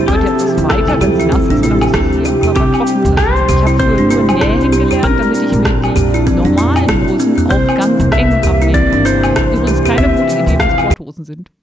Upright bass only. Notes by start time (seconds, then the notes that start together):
0.08 D2
0.58 D2
1.01 D2
1.50 A1
1.94 D2
2.56 C2
3.05 C2
3.49 C2
3.98 G1
4.41 C2
5.03 A#1
5.52 A#1
5.96 A#1
6.45 F2
6.89 F1
7.51 C2
8.00 C2
8.43 C2
8.92 G1
9.36 C2
9.98 D2
10.47 D2
10.90 D2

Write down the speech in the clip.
sie wird ja etwas weiter, wenn sie nass ist und dann musstest du sie am Körper trocknen lassen. Und ich habe früher nur nähen gelernt, damit ich mir die normalen Hosen auf ganz eng abnähen konnte. Übrigens keine gute Idee, wenn es Korthosen sind.